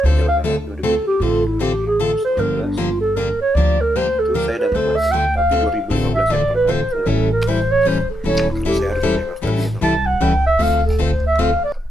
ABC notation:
X:1
M:3/4
L:1/16
Q:"Swing" 1/4=153
K:Dm
V:1 name="Clarinet"
c2 f2 z4 A2 G2 | F2 E2 G2 ^G2 A2 c2 | B2 D2 F2 A2 B2 ^c2 | d2 B2 c2 A2 B2 =B2 |
c2 e2 g2 f6 | z2 e2 d2 =B2 c2 _B2 | A2 B2 ^B2 ^c2 B2 A2 | ^c2 E2 G2 ^B6 |
z4 a2 ^f2 g2 e2 | f2 A2 c2 e2 f2 d2 |]
V:2 name="Steel-string acoustic guitar"
[D,A,CFA]2 z2 [D,A,CFA] z3 [D,A,CFA] z3 | [D,A,CFA]2 z2 [D,A,CFA] z3 [D,A,CFA] z3 | [D,F,B,DG]2 z2 [D,F,B,DG] z3 [D,F,B,DG] z3 | [D,F,B,DG]2 z2 [D,F,B,DG] z3 [D,F,B,DG] z3 |
[D,A,CFA]2 z2 [D,A,CFA] z3 [D,A,CFA] z3 | [D,A,CFA]2 z2 [D,A,CFA] z3 [D,A,CFA] z3 | [E,G,^CEA]2 z2 [E,G,CEA] z3 [E,G,CEA] z3 | [E,G,^CEA]2 z2 [E,G,CEA] z3 [E,G,CEA] z3 |
[E,G,^CEA]2 z2 [E,G,CEA] z3 [E,G,CEA] z3 | [D,A,CFA]2 z2 [D,A,CFA] z3 [D,A,CFA] z3 |]
V:3 name="Upright bass" clef=bass
D,,12 | A,,,12 | G,,,12 | D,,12 |
D,,12 | A,,,12 | A,,,12 | E,,,12 |
A,,,4 ^B,,,4 ^C,,4 | D,,12 |]